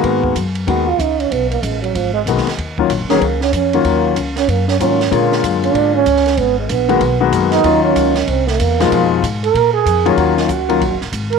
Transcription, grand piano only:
X:1
M:4/4
L:1/8
Q:"Swing" 1/4=190
K:Ebm
V:1 name="Grand piano"
[E,A,B,CG]2 z2 [E,A,B,CG] z3 | z6 [E,A,B,CG] z | z [E,G,B,DF] z [E,G,B,DA] z3 [E,G,B,DF]- | [E,G,B,DF]2 z4 [E,G,B,DF] z |
[=D,A,B,F^c]4- [D,A,B,Fc] z3 | z3 [E,A,B,CG] z [E,A,B,CG]3 | [E,G,B,DF]3 z4 [C,F,A,EF]- | [C,F,A,EF]2 z4 z [E,G,B,DF]- |
[E,G,B,DF]2 z [E,G,B,DF] z4 |]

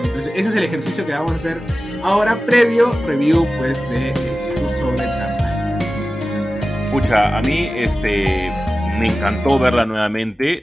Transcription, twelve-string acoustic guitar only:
X:1
M:4/4
L:1/8
Q:1/4=73
K:Db
V:1 name="Twelve-string acoustic guitar"
F E E C D D B, B, | E D F E D E F E | F E F E C E F E |]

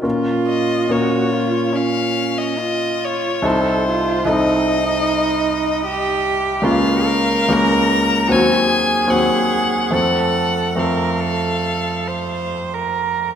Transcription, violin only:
X:1
M:4/4
L:1/16
Q:1/4=71
K:Bbm
V:1 name="Violin"
z2 e2 d4 f3 e3 d2 | c4 e8- e2 z2 | f4 b4 a4 g4 | g4 f8 z4 |]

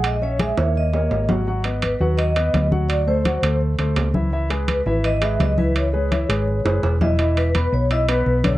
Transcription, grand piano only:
X:1
M:4/4
L:1/8
Q:1/4=168
K:C#m
V:1 name="Grand piano"
[G,Gg] [Cce] [G,Gg] [^A,^Ac]2 [A,Ac]2 [F,Ff] | [F,Ff] [B,Bd]2 [F,Ff]2 [B,Bd]2 [F,Ff]- | [F,Ff] [A,A=c] [F,Ff] [A,Ac]2 [A,Ac]2 [E,Ee] | [E,Ee] [G,GB]2 [E,Ee]2 [G,GB]2 [E,Ee]- |
[E,Ee] [G,GB] [E,Ee] [G,GB]2 [G,GB]2 [E,Ee] | [E,Ee]2 [B,Bb]2 [Eee'] [B,Bb]2 [=D,=D=d] |]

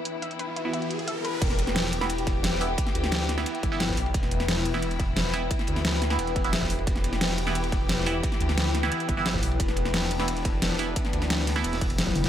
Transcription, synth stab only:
X:1
M:4/4
L:1/16
Q:1/4=176
K:Em
V:1 name="Synth stab"
z6 z [E,B,E]4 z4 z | z6 z [E,B,E] z6 [E,B,E] z | z6 z [E,B,E]4 [E,B,E] z4 | z6 z [E,B,E] z6 [E,B,E] z |
z6 z [E,B,E]4 [E,B,E] z4 | z6 z [E,B,E] z6 [E,B,E] z | z6 z [E,B,E]4 [E,B,E] z4 | z6 z [E,B,E] z6 [E,B,E] z |
z6 z [E,B,E]4 z4 z |]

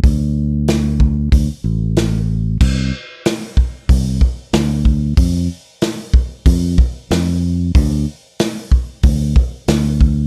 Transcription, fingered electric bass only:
X:1
M:4/4
L:1/16
Q:1/4=93
K:Clyd
V:1 name="Fingered electric bass" clef=bass
D,,8 D,, z A,,,6 | C,,2 z6 C,,2 z2 D,,4 | =F,,2 z6 F,,2 z2 F,,4 | D,,2 z6 D,,2 z2 D,,4 |]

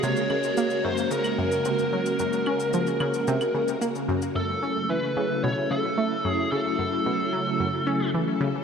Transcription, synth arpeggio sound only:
X:1
M:4/4
L:1/8
Q:1/4=111
K:Gblyd
V:1 name="Synth arpeggio sound" clef=bass
C, D, B, G,, D, G,, C, G, | G,, D F, D, C, D, B, G,, | [K:F#m] F,, C E, C, B,, C, A, F,, | C, F,, B,, F, F,, C E, C, |]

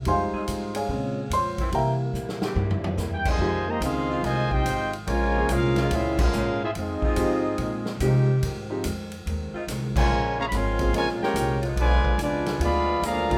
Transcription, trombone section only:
X:1
M:4/4
L:1/8
Q:"Swing" 1/4=143
K:Cphr
V:1 name="Trombone section" clef=bass
z8 | z6 z [C,E,A,]- | [K:Fm] [C,E,A,] B, [E,A,C]2 [C,E,A,] [CEG]2 z | [D,F,A,]2 [A,DF]2 =E [A,DF]2 E |
[A,CE]6 z2 | z6 z [D,F,A,]- | [D,F,A,] [D,F,B,] [F,A,C]2 [D,F,A,] [A,DG]2 z | [=D,F,^G,]2 [F,G,=D]2 [F,G,=B,]2 [D,F,_B,]2 |]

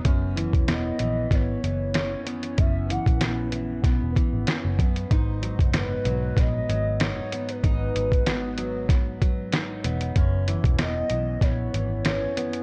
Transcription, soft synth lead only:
X:1
M:4/4
L:1/16
Q:"Swing 16ths" 1/4=95
K:F#mix
V:1 name="Soft synth lead"
z4 d4 c4 c4 | e2 f4 z8 z2 | z4 B4 d4 c3 B- | B8- B3 z4 z |
z4 d4 c4 c4 |]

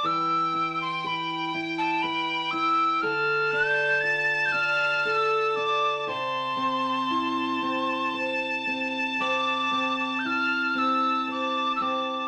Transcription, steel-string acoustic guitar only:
X:1
M:3/4
L:1/8
Q:1/4=58
K:C
V:1 name="Steel-string acoustic guitar"
[E,B] E G E B E | [D,A] D F D A D | [C,c] C E C c C | [C,c] C E C c C |]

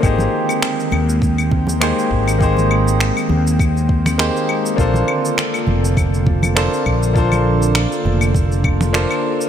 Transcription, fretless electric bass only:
X:1
M:4/4
L:1/8
Q:"Swing 16ths" 1/4=101
K:Bb
V:1 name="Fretless electric bass" clef=bass
_A,,, z2 E,,3 z A,,,- | _A,,,2 z E,,3 z2 | B,,, z2 F,,,3 z B,,,- | B,,,2 z F,,,3 z2 |]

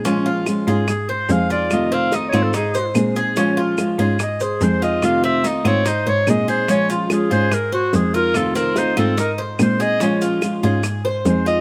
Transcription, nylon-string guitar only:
X:1
M:4/4
L:1/8
Q:1/4=145
K:Bbm
V:1 name="Nylon-string guitar"
[F,A,DF]2 [F,A,DF] [A,DF] z2 [A,CEA]2 | [C,E,=A,CF]2 [E,A,CF] [E,A,CF] z2 [_A,CEA]2 | [F,A,DF]2 [F,A,DF] [A,DF] z2 [A,CEA]2 | [C,E,=A,CF]2 [E,A,CF] [E,A,CF] z2 [_A,CEA]2 |
[F,A,DF]2 [F,A,DF] [A,DF] z2 [A,CEA]2 | [C,E,=A,CF]2 [E,A,CF] [E,A,CF] z2 [_A,CEA]2 | [F,A,DF]2 [F,A,DF] [A,DF] z2 [A,CEA]2 |]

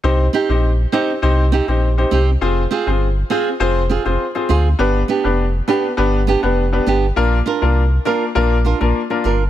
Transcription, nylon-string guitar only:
X:1
M:4/4
L:1/8
Q:1/4=101
K:Cm
V:1 name="Nylon-string guitar"
z [CEG] z [CEG] z [CEG] z [CEG] | z [CFA] z [CFA] z [CFA] z [CFA] | z [=B,DG] z [B,DG] z [B,DG] z [B,DG] | z [DFB] z [DFB] z [DFB] z [DFB] |]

